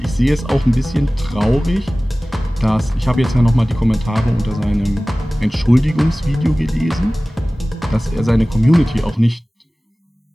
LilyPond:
<<
  \new Staff \with { instrumentName = "Synth arpeggio sound" } { \clef bass \time 4/4 \key d \dorian \tempo 4 = 131 e16 r16 e16 e16 d16 r16 e16 e16 r8 e16 b16 r16 e16 e16 r16 | e16 r16 e16 e16 d16 r16 e16 e16 r8 e16 b16 r16 e16 e16 r16 | d16 r16 e16 e16 c16 r16 e16 d16 r8 e16 a16 r16 d16 d16 r16 | d16 r16 e16 e16 c16 r16 e16 d16 r8 e16 a16 r16 d16 d16 r16 |
d16 r16 e16 e16 c16 r16 e16 d16 r8 e16 a16 r16 d16 d16 r16 | }
  \new Staff \with { instrumentName = "Sub bass" } { \clef bass \time 4/4 \key d \dorian r16 e,,16 e,,16 r8 e,,16 e,,16 r8 e,,16 e,,16 r8 e,,16 e,,16 r16 | r16 e,,16 e,,16 r8 e,,16 e,,16 r8 e,,16 e,,16 r8 e,,16 e,,16 r16 | r16 d,,16 d,,16 r8 d,,16 d,,16 r8 d,,16 d,,16 r8 d,,16 d,,16 r16 | r16 d,,16 d,,16 r8 d,,16 d,,16 r8 d,,16 d,,16 r8 d,,16 d,,16 r16 |
r16 d,,16 d,,16 r8 d,,16 d,,16 r8 d,,16 d,,16 r8 d,,16 d,,16 r16 | }
  \new DrumStaff \with { instrumentName = "Drums" } \drummode { \time 4/4 <hh bd ss>16 hh16 <hh hho>16 <hh ss>16 <hc hh bd sn>16 hh16 <hh hho ss>16 hh16 <hh bd>16 <hh ss sn>16 <hh hho>16 hh16 <hc hh bd ss sn>16 <hh sn>16 <hh hho sn>16 <hh ss>16 | <hh bd>16 hh16 <hh hho ss>16 <hh sn>16 <hc hh bd sn>16 <hh ss>16 <hh hho>16 hh16 <hh hho bd ss>16 <hc hh>16 <hh hho>16 <hh ss>16 <hc hh bd sn>16 hh16 <hh hho ss>16 <hh sn>16 | <hh bd>16 hh16 <hh hho ss>16 hh16 <hc hh bd sn>16 <hh ss>16 <hh hho>16 hh16 <hh bd ss>16 <hh sn>16 <hh hho>16 <hh ss>16 <hc hh bd sn>16 <hh sn>16 <hh hho ss sn>16 hh16 | <hh bd>16 <hh ss>16 <hh hho>16 <hh sn>16 <hc hh bd ss sn>16 hh16 <hh hho>16 <hh ss>16 <hh hho bd>16 hh16 <hh hho ss>16 hh16 <hc hh bd sn>16 <hh ss>16 <hh hho>16 <hh sn>16 |
<hh bd ss>16 hh16 <hh hho>16 <hh ss>16 <hc hh bd sn>16 hh16 <hh hho ss>16 hh16 <hh bd>16 <hh ss sn>16 <hh hho>16 hh16 <hc hh bd ss sn>16 <hh sn>16 <hh hho sn>16 <hh ss>16 | }
>>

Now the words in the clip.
Ich sehe es auch ein bisschen traurig, dass, ich habe jetzt ja nochmal die Kommentare unter seinem Entschuldigungsvideo gelesen, dass er seine Community auch nicht